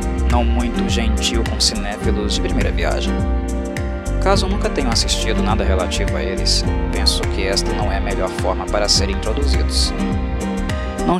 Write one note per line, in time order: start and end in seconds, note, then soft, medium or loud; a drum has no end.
0.00 0.15 A#1 medium
0.00 2.02 D#3 medium
0.00 0.71 G3 medium
0.00 4.31 A#3 medium
0.00 0.59 C4 medium
0.00 0.72 C4 medium
0.00 2.00 C4 medium
0.00 0.73 D#4 medium
0.00 0.88 D#4 medium
0.00 1.96 F4 medium
0.00 2.02 F4 medium
0.00 4.31 G4 medium
0.00 0.74 A#4 medium
0.00 shaker medium
0.18 0.61 C2 medium
0.18 shaker soft
0.30 1.16 G4 loud
0.30 finger snap medium
0.30 kick loud
0.30 shaker soft
0.60 0.99 D#1 medium
0.60 1.46 C4 loud
0.60 shaker medium
0.74 2.00 G3 medium
0.74 2.01 C4 medium
0.74 2.01 D#4 medium
0.74 shaker soft
0.79 2.02 A#4 medium
0.88 1.75 D#4 medium
0.88 kick loud
0.88 shaker soft
1.05 1.15 C2 medium
1.17 3.52 G4 medium
1.17 shaker medium
1.33 1.43 A#1 medium
1.33 shaker soft
1.46 2.32 C4 loud
1.46 finger snap loud
1.46 kick loud
1.46 shaker soft
1.75 1.88 D#1 medium
1.75 2.67 D#4 medium
1.75 shaker medium
1.92 shaker soft
2.01 2.35 A#1 medium
2.01 3.01 G3 medium
2.01 3.02 C4 medium
2.01 3.03 D4 medium
2.01 6.62 D4 medium
2.01 2.90 F4 medium
2.01 kick loud
2.01 shaker soft
2.06 3.04 A#4 medium
2.33 2.46 F1 loud
2.33 3.19 C4 loud
2.33 shaker medium
2.49 2.92 G1 loud
2.49 shaker soft
2.61 3.48 D4 medium
2.61 finger snap medium
2.61 kick loud
2.61 shaker soft
2.90 3.59 A#1 medium
2.90 3.76 F4 loud
2.90 shaker medium
3.04 4.30 G3 medium
3.04 4.31 C4 medium
3.04 4.32 D4 medium
3.04 shaker soft
3.09 4.33 A#4 medium
3.19 4.05 C4 loud
3.19 kick loud
3.19 shaker soft
3.48 4.92 D4 medium
3.48 shaker medium
3.65 shaker soft
3.77 4.34 F4 loud
3.77 finger snap loud
3.77 kick medium
3.77 shaker soft
4.06 4.65 G1 medium
4.06 6.65 C4 medium
4.06 shaker medium
4.23 shaker soft
4.32 5.32 G3 medium
4.32 6.63 G3 medium
4.32 5.33 A#3 medium
4.32 8.92 A#3 medium
4.32 5.20 F4 medium
4.32 6.63 F4 medium
4.32 5.34 F4 medium
4.32 6.63 A4 medium
4.32 kick medium
4.32 shaker soft
4.37 5.35 A4 medium
4.51 finger snap soft
4.63 4.77 D1 loud
4.63 5.49 G4 loud
4.63 shaker medium
4.80 5.22 F1 medium
4.80 shaker soft
4.92 5.78 D4 loud
4.92 finger snap medium
4.92 kick loud
4.92 shaker soft
5.21 5.61 G1 medium
5.21 6.07 F4 medium
5.21 shaker medium
5.35 6.61 G3 medium
5.35 6.62 A#3 medium
5.35 6.63 F4 medium
5.35 shaker soft
5.40 6.63 A4 medium
5.50 6.36 G4 loud
5.50 kick medium
5.50 shaker soft
5.67 5.76 D2 medium
5.78 7.00 D4 loud
5.78 shaker medium
5.96 6.05 G1 medium
5.96 shaker soft
6.07 7.23 F4 medium
6.07 finger snap medium
6.07 kick loud
6.07 shaker soft
6.36 6.60 G1 medium
6.36 8.72 G4 loud
6.36 shaker medium
6.54 shaker soft
6.63 6.96 F1 medium
6.63 7.63 F3 medium
6.63 8.93 F3 medium
6.63 11.12 C4 medium
6.63 7.64 C4 medium
6.63 7.51 C4 loud
6.63 8.93 D#4 medium
6.63 7.65 D#4 medium
6.63 11.12 G4 medium
6.63 kick loud
6.63 shaker soft
6.68 7.66 A#4 medium
6.94 7.08 C2 medium
6.94 7.80 D#4 medium
6.94 shaker medium
7.11 7.54 D#1 loud
7.11 shaker soft
7.23 8.09 F4 loud
7.23 finger snap medium
7.23 kick medium
7.23 shaker soft
7.52 8.21 F1 medium
7.52 8.38 C4 loud
7.52 shaker medium
7.66 8.92 F3 medium
7.66 8.93 C4 medium
7.66 8.93 D#4 medium
7.66 shaker soft
7.71 8.94 A#4 loud
7.80 8.67 D#4 medium
7.80 kick loud
7.80 shaker soft
8.10 10.62 F4 loud
8.10 shaker medium
8.27 shaker soft
8.38 9.25 C4 loud
8.38 finger snap medium
8.38 kick medium
8.38 shaker soft
8.67 9.27 D#1 medium
8.67 9.54 D#4 medium
8.67 shaker medium
8.85 shaker soft
8.94 11.12 D#3 medium
8.94 9.94 G3 medium
8.94 11.12 A#3 medium
8.94 9.95 C4 medium
8.94 9.96 D#4 medium
8.94 11.12 F4 medium
8.94 9.82 G4 medium
8.94 kick medium
8.94 shaker soft
8.99 9.97 A#4 medium
9.13 finger snap soft
9.25 9.38 A#1 loud
9.25 10.11 C4 loud
9.25 shaker medium
9.42 9.85 C2 loud
9.42 shaker soft
9.54 11.12 D#4 medium
9.54 finger snap medium
9.54 kick loud
9.54 shaker soft
9.82 10.23 D#1 medium
9.82 10.85 G4 loud
9.82 shaker medium
9.98 10.37 G3 medium
9.98 10.38 C4 medium
9.98 10.38 D#4 medium
9.98 10.39 A#4 medium
9.98 shaker soft
10.11 10.40 C4 loud
10.11 kick loud
10.11 shaker soft
10.29 10.38 A#1 medium
10.40 10.95 G3 medium
10.40 11.12 C4 medium
10.40 10.95 C4 medium
10.40 10.96 D#4 medium
10.40 10.96 A#4 medium
10.40 shaker medium
10.57 10.67 D#1 loud
10.57 11.12 C5 medium
10.57 shaker soft
10.69 10.98 D#5 medium
10.69 finger snap medium
10.69 kick loud
10.69 shaker soft
10.86 11.12 G4 medium
10.97 11.12 D#1 medium
10.97 11.12 G3 medium
10.97 11.12 C4 medium
10.97 11.12 D#4 medium
10.97 11.12 G4 medium
10.97 11.12 D#5 medium
10.97 shaker medium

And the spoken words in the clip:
não muito gentil com cinéfilos de primeira viagem. Caso nunca tenham assistido nada relativo a eles, penso que esta não é a melhor forma para serem introduzidos. Não